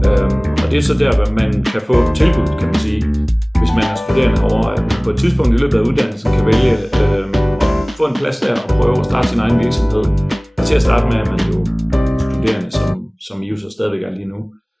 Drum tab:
CC |----------------|----------------|----------------|x-------x-------|
HH |xxxxxxxxxxxxxxox|xxxxxxxxxxxxxxox|xxxxxxxxxxxxxxox|----------------|
CP |----x-------x---|----x-------x---|----x-------x---|----------------|
SD |----o-------o---|----o-------o---|----o-------o---|o--o--o-o-o-o-oo|
BD |o-------o-----o-|o-------o-o----o|o-------o-----o-|o--o--o-o-------|

CC |----------------|----------------|
HH |xxxxxxxxxxxxxxox|xxxxxxxxxxxxxxox|
CP |----x-------x---|----x-------x---|
SD |----o-------o---|----o-------o---|
BD |o-------o-o----o|o-------o-----o-|